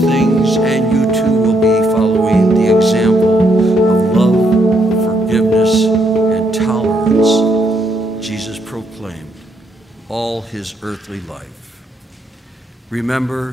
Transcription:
0.00 0.15 E3 medium
0.00 0.21 G#4 medium
0.20 0.36 A3 medium
0.38 0.56 A3 medium
0.56 0.92 A4 medium
0.91 1.09 A3 medium
1.09 1.45 A4 medium
1.26 1.43 A3 medium
1.45 1.62 A3 medium
1.62 1.98 A4 medium
1.97 2.27 A3 medium
2.15 2.33 G#4 medium
2.33 3.23 F#3 loud
2.51 2.68 A3 medium
2.69 3.04 A4 medium
3.04 3.22 A3 medium
3.22 3.59 A4 medium
3.40 4.02 F#3 medium
3.59 3.77 A3 medium
3.77 4.14 A4 medium
4.14 4.47 F#3 medium
4.14 4.33 A3 medium
4.33 4.53 F#4 medium
4.52 4.71 A3 medium
4.72 4.92 A3 medium
4.91 5.32 A4 medium
5.32 5.52 A3 medium
5.52 5.94 A4 medium
5.73 5.93 A3 medium
5.95 6.16 A3 medium
6.16 6.60 A4 medium
6.60 6.99 A3 medium
6.84 7.07 G#4 medium
7.06 11.93 A3 medium
7.11 11.98 C#4 medium
7.11 12.01 E4 medium
7.19 12.06 A4 medium

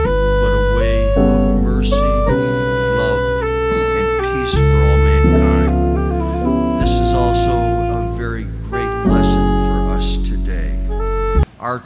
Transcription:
0.05 2.24 G1 medium
0.05 0.83 B4 medium
0.81 1.56 C#5 medium
1.16 4.54 C#3 soft
1.16 4.53 G3 soft
1.16 4.54 B3 soft
1.16 4.54 A4 medium
1.16 4.54 F#5 soft
1.92 2.28 D5 medium
2.26 4.50 B1 medium
2.26 4.53 C#4 soft
2.26 4.54 G4 soft
2.26 2.31 A#4 medium
2.26 3.43 B4 medium
2.26 4.55 B4 soft
3.42 4.21 A4 medium
4.20 4.51 G4 medium
4.52 6.76 C#2 medium
4.52 4.58 G4 medium
4.56 5.69 A4 medium
5.24 9.06 F3 soft
5.24 6.40 B3 soft
5.29 6.41 C#4 soft
5.29 9.10 E5 soft
5.35 9.11 A4 soft
5.67 5.97 F4 medium
5.96 6.12 G4 medium
6.10 6.22 F4 medium
6.21 6.35 E4 medium
6.34 6.47 F4 medium
6.41 9.08 B3 soft
6.41 9.06 C#4 soft
6.41 9.09 G4 soft
6.46 6.85 E4 medium
6.80 9.05 A1 medium
6.80 8.36 F4 medium
8.73 9.07 G4 medium
9.05 11.31 F#1 medium
9.05 11.43 F#3 soft
9.05 11.43 A3 soft
9.05 11.43 C#4 soft
9.05 11.43 E4 soft
9.05 9.11 F#4 soft
9.10 10.23 G#4 medium
10.90 11.01 G#4 soft
11.00 11.40 A4 medium
11.35 11.43 C#2 medium
11.35 11.43 G#4 medium

